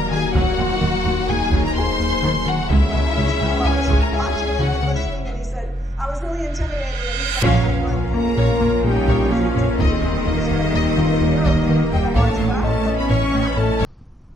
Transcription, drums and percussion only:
0.35 taiko medium
1.53 taiko medium
2.70 taiko medium
3.88 taiko medium
7.43 taiko medium
8.14 taiko low soft
8.61 taiko low soft
9.08 taiko medium
9.55 taiko low soft
9.79 taiko loud
10.50 taiko low soft
10.98 taiko low soft
11.45 taiko medium
11.92 taiko low soft
12.15 taiko medium
13.81 taiko medium

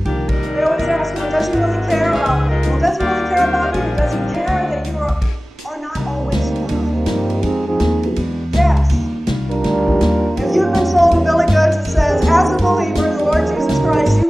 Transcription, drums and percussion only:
0.05 kick soft
0.05 ride medium
0.29 kick medium
0.29 ride medium
0.42 hi-hat pedal medium
0.66 ride soft
0.79 kick soft
0.79 ride medium
1.16 hi-hat pedal soft
1.16 ride medium
1.40 snare soft
1.40 ride soft
1.53 kick soft
1.53 ride medium
1.90 hi-hat pedal medium
1.90 ride medium
2.02 snare soft
2.13 snare soft
2.13 ride soft
2.26 kick soft
2.26 ride medium
2.63 hi-hat pedal medium
2.63 ride medium
2.87 ride soft
3.00 kick soft
3.00 ride medium
3.37 hi-hat pedal medium
3.37 ride medium
3.74 kick soft
3.74 ride medium
3.98 kick medium
3.98 ride medium
4.11 hi-hat pedal medium
4.34 ride soft
4.47 kick soft
4.47 ride medium
4.85 hi-hat pedal soft
4.85 ride medium
5.08 kick soft
5.08 ride soft
5.22 kick medium
5.22 crash medium
5.22 ride medium
5.59 hi-hat pedal soft
5.59 ride medium
5.95 kick soft
5.95 ride medium
6.32 kick soft
6.32 snare medium
6.32 hi-hat pedal soft
6.32 ride medium
6.56 ride soft
6.69 kick soft
6.69 ride medium
7.06 kick soft
7.06 snare medium
7.06 hi-hat pedal medium
7.06 ride medium
7.30 ride soft
7.43 kick soft
7.43 ride medium
7.80 kick soft
7.80 snare medium
7.80 hi-hat pedal medium
7.80 ride medium
8.03 ride soft
8.16 kick soft
8.16 ride medium
8.53 kick soft
8.53 snare medium
8.53 hi-hat pedal medium
8.53 ride medium
8.77 ride soft
8.90 kick soft
8.90 ride medium
9.27 kick soft
9.27 snare medium
9.27 hi-hat pedal medium
9.27 ride medium
9.51 ride soft
9.64 kick soft
9.64 snare soft
9.64 ride medium
9.88 kick medium
10.01 kick soft
10.01 snare medium
10.01 hi-hat pedal medium
10.01 ride medium
10.37 kick soft
10.37 ride medium
10.75 kick soft
10.75 snare medium
10.75 hi-hat pedal medium
10.75 ride medium
10.98 ride soft
11.11 kick soft
11.11 ride medium
11.48 kick soft
11.48 snare medium
11.48 hi-hat pedal medium
11.48 ride medium
11.72 ride soft
11.85 kick soft
11.85 ride medium
12.22 kick soft
12.22 snare medium
12.22 hi-hat pedal medium
12.22 ride medium
12.59 kick soft
12.59 ride medium
12.95 kick soft
12.95 snare medium
12.95 hi-hat pedal medium
12.95 ride medium
13.19 ride soft
13.32 kick soft
13.32 ride medium
13.69 kick soft
13.69 snare medium
13.69 hi-hat pedal medium
13.69 ride medium
13.93 ride soft
14.06 kick soft
14.06 ride medium

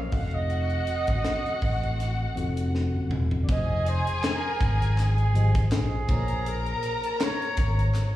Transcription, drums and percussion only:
0.12 kick loud
0.12 open hi-hat soft
0.31 closed hi-hat soft
0.50 closed hi-hat medium
0.70 closed hi-hat soft
0.87 closed hi-hat medium
1.07 kick medium
1.07 closed hi-hat soft
1.24 snare medium
1.24 closed hi-hat medium
1.46 closed hi-hat soft
1.61 kick medium
1.61 open hi-hat soft
1.83 closed hi-hat soft
2.00 snare soft
2.00 closed hi-hat medium
2.37 closed hi-hat medium
2.57 closed hi-hat medium
2.75 snare soft
3.11 mid tom medium
3.31 floor tom medium
3.48 kick loud
3.48 closed hi-hat medium
3.86 closed hi-hat medium
4.07 closed hi-hat medium
4.23 snare loud
4.23 clap medium
4.23 closed hi-hat medium
4.60 kick medium
4.60 closed hi-hat medium
4.82 closed hi-hat soft
4.98 snare soft
4.98 clap medium
4.98 closed hi-hat medium
5.18 closed hi-hat soft
5.35 closed hi-hat medium
5.55 kick medium
5.55 closed hi-hat medium
5.71 snare loud
5.71 clap medium
5.71 closed hi-hat medium
6.08 kick loud
6.08 closed hi-hat medium
6.28 closed hi-hat soft
6.46 closed hi-hat medium
6.66 closed hi-hat soft
6.83 closed hi-hat medium
7.03 closed hi-hat medium
7.20 snare loud
7.20 clap medium
7.20 closed hi-hat medium
7.42 closed hi-hat soft
7.57 kick medium
7.57 closed hi-hat medium
7.79 closed hi-hat medium
7.94 snare soft
7.94 clap medium
7.94 closed hi-hat medium

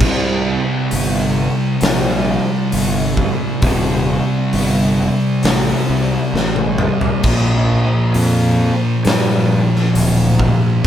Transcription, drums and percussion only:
0.01 kick loud
0.01 crash loud
0.91 open hi-hat medium
1.81 snare loud
1.81 open hi-hat medium
2.72 open hi-hat medium
3.17 kick medium
3.62 kick loud
3.62 open hi-hat medium
4.53 open hi-hat medium
5.43 snare loud
5.43 open hi-hat medium
6.36 snare medium
6.56 high tom medium
6.78 mid tom medium
7.01 floor tom loud
7.23 kick loud
7.23 crash loud
8.14 open hi-hat medium
9.05 snare loud
9.05 open hi-hat medium
9.75 snare soft
9.95 open hi-hat medium
10.40 kick medium

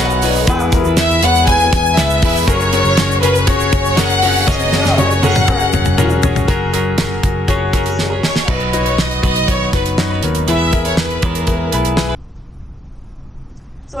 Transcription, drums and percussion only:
0.10 shaker soft
0.22 open hi-hat medium
0.22 shaker medium
0.36 shaker medium
0.47 kick loud
0.47 closed hi-hat medium
0.47 shaker medium
0.60 shaker medium
0.72 kick medium
0.72 closed hi-hat medium
0.72 shaker medium
0.85 shaker soft
0.97 snare loud
0.97 closed hi-hat medium
0.97 shaker medium
1.11 shaker medium
1.22 closed hi-hat medium
1.22 shaker medium
1.35 shaker soft
1.47 kick medium
1.47 closed hi-hat medium
1.47 shaker medium
1.60 shaker soft
1.73 kick medium
1.73 snare soft
1.73 closed hi-hat medium
1.73 shaker medium
1.86 shaker soft
1.97 snare loud
1.97 closed hi-hat medium
1.97 shaker medium
2.10 shaker medium
2.22 kick loud
2.22 open hi-hat medium
2.22 shaker medium
2.37 shaker medium
2.48 kick loud
2.48 closed hi-hat medium
2.48 shaker medium
2.60 shaker medium
2.73 closed hi-hat medium
2.73 shaker medium
2.85 shaker soft
2.97 snare loud
2.97 closed hi-hat medium
2.97 shaker medium
3.11 shaker medium
3.23 closed hi-hat medium
3.23 shaker medium
3.35 shaker soft
3.47 kick medium
3.47 closed hi-hat medium
3.47 shaker medium
3.60 shaker soft
3.72 kick medium
3.72 closed hi-hat medium
3.72 shaker medium
3.85 shaker soft
3.97 snare loud
3.97 closed hi-hat medium
3.97 shaker medium
4.10 shaker medium
4.22 open hi-hat medium
4.22 shaker medium
4.36 shaker soft
4.48 kick loud
4.48 snare medium
4.48 shaker medium
4.60 shaker medium
4.72 snare medium
4.72 shaker medium
4.85 snare medium
4.85 shaker soft
4.98 high tom medium
4.98 shaker medium
5.11 shaker medium
5.23 high tom medium
5.23 shaker medium
5.35 mid tom medium
5.35 shaker soft
5.47 kick medium
5.47 mid tom medium
5.47 shaker medium
5.60 shaker soft
5.72 mid tom medium
5.72 shaker medium
5.85 mid tom medium
5.85 shaker medium
5.98 mid tom loud
5.98 shaker medium
6.10 shaker medium
6.23 floor tom loud
6.23 shaker medium
6.36 floor tom medium
6.36 shaker medium
6.48 kick loud
6.48 closed hi-hat medium
6.74 closed hi-hat medium
6.98 snare loud
6.98 closed hi-hat medium
7.23 kick medium
7.23 closed hi-hat medium
7.48 kick medium
7.48 closed hi-hat medium
7.73 kick medium
7.73 snare soft
7.73 closed hi-hat medium
7.86 closed hi-hat medium
7.99 snare medium
8.23 snare medium
8.36 snare medium
8.48 kick medium
8.48 crash medium
8.60 closed hi-hat soft
8.73 closed hi-hat medium
8.86 closed hi-hat soft
8.98 snare loud
9.11 closed hi-hat soft
9.23 kick medium
9.23 closed hi-hat medium
9.36 closed hi-hat soft
9.48 kick medium
9.48 closed hi-hat medium
9.73 kick medium
9.73 snare soft
9.73 closed hi-hat medium
9.86 closed hi-hat soft
9.98 snare loud
10.23 closed hi-hat medium
10.35 closed hi-hat soft
10.48 closed hi-hat medium
10.73 kick medium
10.73 closed hi-hat medium
10.85 closed hi-hat medium
10.97 snare medium
11.11 closed hi-hat soft
11.22 kick medium
11.22 closed hi-hat medium
11.35 closed hi-hat medium
11.47 kick medium
11.47 closed hi-hat medium
11.72 closed hi-hat medium
11.85 closed hi-hat soft
11.97 snare loud

